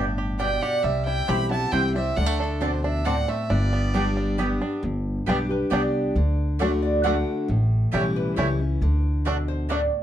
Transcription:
Already playing: upright bass G1, steel-string acoustic guitar G2 A2, five-string banjo B3 D4
0.18 five-string banjo G4
0.39 steel-string acoustic guitar B2, five-string banjo G3, mandolin B3 G4 D5 G5, resonator guitar played with a steel bar D5, fiddle G5
0.62 five-string banjo G4, resonator guitar played with a steel bar D5, fiddle F#5
0.83 upright bass C2, steel-string acoustic guitar C3, five-string banjo G3, resonator guitar played with a steel bar C5, fiddle E5
1.06 five-string banjo E4, resonator guitar played with a steel bar E5, fiddle G5
1.27 upright bass B1, steel-string acoustic guitar E3 G3 C4 E4, mandolin C4 E4 C5 G5, five-string banjo G4, resonator guitar played with a steel bar G5, fiddle B5
1.50 steel-string acoustic guitar C4 E4, five-string banjo E4, resonator guitar played with a steel bar F#5, fiddle A5
1.71 upright bass C2, steel-string acoustic guitar E3 G3 C4 E4, mandolin C4 E4 C5 G5, five-string banjo C4, resonator guitar played with a steel bar E5, fiddle G5
1.94 five-string banjo G3, steel-string acoustic guitar C4 E4, resonator guitar played with a steel bar C5, fiddle E5
2.17 upright bass D2, steel-string acoustic guitar D3, five-string banjo G3, resonator guitar played with a steel bar D5, fiddle F#5
2.26 five-string banjo A3
2.40 five-string banjo D4, fiddle A4, muted resonator guitar played with a steel bar stroke
2.60 steel-string acoustic guitar B2, mandolin C4 F#4 D5 A5, five-string banjo D4, resonator guitar played with a steel bar A4, fiddle C5
2.84 five-string banjo D4, resonator guitar played with a steel bar C5, fiddle E5
3.05 steel-string acoustic guitar A2, mandolin C4 F#4 D5 A5, five-string banjo C4, resonator guitar played with a steel bar D5, fiddle F#5
3.28 five-string banjo A3, resonator guitar played with a steel bar C5, fiddle E5
3.50 upright bass G1, steel-string acoustic guitar G2, five-string banjo G3, resonator guitar played with a steel bar B4, fiddle D5
3.73 five-string banjo B3
3.94 steel-string acoustic guitar G3 B3 D4 G4, mandolin B3 G4 D5 G5, five-string banjo D4
4.17 five-string banjo G3
4.38 steel-string acoustic guitar G3 B3 D4 G4, mandolin B3 G4 D5 G5, five-string banjo B3
4.61 five-string banjo D4, steel-string acoustic guitar D4 G4
4.83 upright bass G1, steel-string acoustic guitar G2
5.26 upright bass B1, steel-string acoustic guitar G3 B3 D4 G4, five-string banjo G3 B3 D4, mandolin B3 G4 D5 G5
5.49 steel-string acoustic guitar D4 G4, resonator guitar played with a steel bar B4
5.70 upright bass C2, steel-string acoustic guitar G3 B3 D4 G4, five-string banjo G3 B3 D4, mandolin B3 G4 D5 G5, resonator guitar played with a steel bar D5
6.15 upright bass D2, steel-string acoustic guitar D3
6.59 steel-string acoustic guitar D3 A3 D4 F#4, mandolin A3 F#4 D5 F#5, five-string banjo A3 D4
6.82 resonator guitar played with a steel bar D5
7.04 steel-string acoustic guitar D3 A3 D4 F#4, mandolin A3 F#4 D5 F#5, five-string banjo A3 D4, resonator guitar played with a steel bar F#5
7.48 upright bass A1, steel-string acoustic guitar A2
7.92 upright bass B1, steel-string acoustic guitar E3 G3 C#4 E4, five-string banjo G3 C#4 E4, mandolin A3 E4 C#5 G5
8.16 resonator guitar played with a steel bar B4
8.36 upright bass C#2, steel-string acoustic guitar E3 G3 C#4 E4, five-string banjo G3 C#4 E4, mandolin A3 E4 C#5 G5, resonator guitar played with a steel bar C#5
8.60 steel-string acoustic guitar C#4 E4
8.81 upright bass D2, steel-string acoustic guitar D3
9.25 steel-string acoustic guitar B2, mandolin A3 F#4 D5 F#5, five-string banjo A3 D4
9.48 resonator guitar played with a steel bar C5
9.69 steel-string acoustic guitar A2, mandolin A3 F#4 D5 F#5, five-string banjo A3 D4, resonator guitar played with a steel bar D5

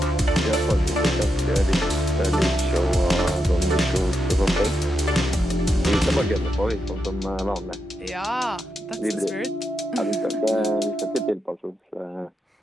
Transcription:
Already playing: wobble bass D2, ambient pad D4 F4 C5
0.02 cross-stick, closed hi-hat
0.19 detuned saw bass D2, kick, closed hi-hat, ride, shaker
0.27 synth stab D4 A4 D5
0.36 snare, closed hi-hat, shaker
0.45 cross-stick
0.53 synth stab D4 A4 D5, open hi-hat, ride, shaker
0.62 shaker
0.70 detuned saw bass D2, ambient pad E5, kick, closed hi-hat
0.87 closed hi-hat, ride, shaker
0.96 synth stab D4 A4 D5, shaker
1.05 detuned saw bass C2, snare, closed hi-hat
1.22 kick, cross-stick, closed hi-hat, ride, shaker
1.39 cross-stick, closed hi-hat
1.56 detuned saw bass F1, kick, closed hi-hat, ride, shaker
1.73 snare, closed hi-hat, shaker
1.82 synth stab D4 A4 D5, cross-stick
1.90 detuned saw bass D2, open hi-hat, ride, shaker
1.99 shaker
2.07 detuned saw bass D2, closed hi-hat
2.25 closed hi-hat, ride, shaker
2.33 synth stab D4 A4 D5, shaker
2.42 detuned saw bass C2, snare, closed hi-hat
2.59 closed hi-hat, ride, shaker
2.76 cross-stick, closed hi-hat
2.93 detuned saw bass F1, kick, closed hi-hat, ride, shaker
3.10 snare, closed hi-hat, shaker
3.19 synth stab D4 A4 D5, cross-stick
3.27 wobble bass D2, open hi-hat, ride, shaker
3.36 shaker
3.45 detuned saw bass D2, ambient pad G4, kick, closed hi-hat
3.62 closed hi-hat, ride, shaker
3.70 synth stab D4 A4 D5, shaker
3.79 detuned saw bass C2, snare, closed hi-hat
3.96 kick, cross-stick, closed hi-hat, ride, shaker
4.13 cross-stick, closed hi-hat
4.30 detuned saw bass F1, kick, closed hi-hat, ride, shaker
4.47 snare, closed hi-hat, shaker
4.56 synth stab D4 A4 D5, cross-stick
4.65 detuned saw bass D2, open hi-hat, ride, shaker
4.73 shaker
4.82 detuned saw bass D2, closed hi-hat
4.99 closed hi-hat, ride, shaker
5.07 synth stab D4 A4 D5, shaker
5.16 detuned saw bass C2, snare, closed hi-hat
5.33 wobble bass F1, kick, closed hi-hat, ride, shaker
5.50 cross-stick, closed hi-hat
5.67 kick, closed hi-hat, ride, shaker
5.85 wobble bass D2, snare, closed hi-hat, shaker
5.93 synth stab D4 A4 D5, kick, snare
6.02 snare, open hi-hat, ride, shaker
6.10 snare, shaker
6.19 ambient pad D4 F4 E5, closed hi-hat, impact
6.36 closed hi-hat
6.53 closed hi-hat
6.70 closed hi-hat
6.87 closed hi-hat
7.05 closed hi-hat
7.22 closed hi-hat
7.39 closed hi-hat
7.56 closed hi-hat
7.73 closed hi-hat
7.90 closed hi-hat
8.07 closed hi-hat
8.25 closed hi-hat
8.42 closed hi-hat
8.59 closed hi-hat
8.76 closed hi-hat
8.93 closed hi-hat
9.10 closed hi-hat
9.27 closed hi-hat
9.45 closed hi-hat
9.62 closed hi-hat
9.79 closed hi-hat
9.96 closed hi-hat
10.13 closed hi-hat
10.30 closed hi-hat
10.47 closed hi-hat
10.65 closed hi-hat
10.82 closed hi-hat
10.99 closed hi-hat
11.16 closed hi-hat

